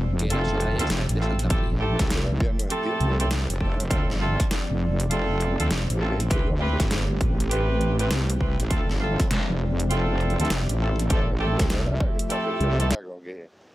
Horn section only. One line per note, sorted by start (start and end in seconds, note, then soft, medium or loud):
0.30 0.75 C4 medium
0.30 0.75 E4 medium
0.30 0.75 F4 medium
0.30 0.75 A4 loud
0.79 0.90 C4 loud
0.79 0.90 E4 medium
0.79 0.90 F4 medium
0.79 0.90 A4 loud
1.20 1.38 C4 medium
1.20 1.38 E4 medium
1.20 1.38 F4 medium
1.20 1.38 A4 medium
1.50 1.68 C4 loud
1.50 1.68 E4 loud
1.50 1.68 G4 loud
1.50 1.68 A4 loud
1.80 2.05 C4 medium
1.80 2.05 E4 medium
1.80 2.05 G4 medium
1.80 2.05 A4 loud
2.70 3.15 C4 medium
2.70 3.15 E4 medium
2.70 3.15 G4 medium
2.70 3.15 A4 loud
3.19 3.30 C4 medium
3.19 3.30 E4 medium
3.19 3.30 G4 medium
3.19 3.30 A4 loud
3.60 3.79 C4 medium
3.60 3.78 E4 medium
3.60 3.78 G4 medium
3.60 3.79 A4 medium
3.90 4.08 C4 loud
3.90 4.08 E4 medium
3.90 4.09 F4 medium
3.90 4.08 A4 loud
4.20 4.45 C4 loud
4.20 4.45 E4 medium
4.20 4.45 F4 medium
4.20 4.45 A4 loud
5.10 5.55 C4 loud
5.10 5.55 E4 medium
5.10 5.55 F4 medium
5.10 5.55 A4 loud
5.59 5.70 C4 medium
5.59 5.70 E4 medium
5.59 5.70 F4 medium
5.59 5.70 A4 loud
6.00 6.18 C4 medium
6.00 6.18 E4 medium
6.00 6.19 F4 medium
6.00 6.18 A4 medium
6.30 6.49 C4 loud
6.30 6.49 E4 loud
6.30 6.49 G4 medium
6.30 6.49 B4 loud
6.60 6.85 C4 medium
6.60 6.85 E4 medium
6.60 6.85 G4 medium
6.60 6.85 B4 loud
7.50 7.95 C4 medium
7.50 7.95 E4 medium
7.50 7.95 G4 medium
7.50 7.95 B4 loud
7.99 8.10 C4 loud
7.99 8.10 E4 medium
7.99 8.10 G4 medium
7.99 8.10 B4 loud
8.40 8.58 C4 medium
8.40 8.58 E4 medium
8.40 8.58 G4 medium
8.40 8.58 B4 medium
8.70 8.88 C4 loud
8.70 8.88 E4 loud
8.70 8.88 F4 loud
8.70 8.88 A4 loud
9.00 9.25 C4 medium
9.00 9.25 E4 medium
9.00 9.25 F4 medium
9.00 9.25 A4 loud
9.90 10.35 C4 medium
9.90 10.35 E4 medium
9.90 10.35 F4 medium
9.90 10.35 A4 loud
10.39 10.50 C4 loud
10.39 10.50 E4 medium
10.39 10.50 F4 medium
10.39 10.50 A4 loud
10.80 10.98 C4 medium
10.80 10.98 E4 medium
10.80 10.98 F4 medium
10.80 10.98 A4 medium
11.10 11.28 C4 loud
11.10 11.28 E4 loud
11.10 11.28 G4 loud
11.10 11.28 A4 loud
11.40 11.65 C4 loud
11.40 11.65 E4 medium
11.40 11.65 G4 medium
11.40 11.65 A4 loud
12.30 12.75 C4 loud
12.30 12.75 E4 medium
12.30 12.75 G4 medium
12.30 12.75 A4 loud
12.79 12.90 C4 medium
12.79 12.90 E4 medium
12.79 12.90 G4 medium
12.79 12.90 A4 loud